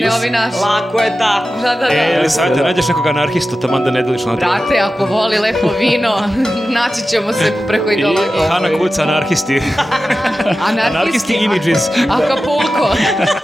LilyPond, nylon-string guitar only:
\new Staff \with { instrumentName = "Nylon-string guitar" } { \time 3/4 \key b \minor \tempo 4 = 68 << { e''4 d''4 cis''8 ais'8 | b'4 fis'2 | d''4 cis''4 c''8 a'8 | b'4 g'2 |
\key e \dorian e''4 cis''4 b'8 g'8 | } \\ { b,8 fis8 d'8 b8 cis8 <fis e'>8 | b,8 fis8 d'8 b8 d'8 fis8 | g,8 g8 b8 d8 a,8 <fis d'>8 | g,8 g8 b8 d8 b8 g8 |
g,8 g8 b8 e8 b8 g8 | } >> }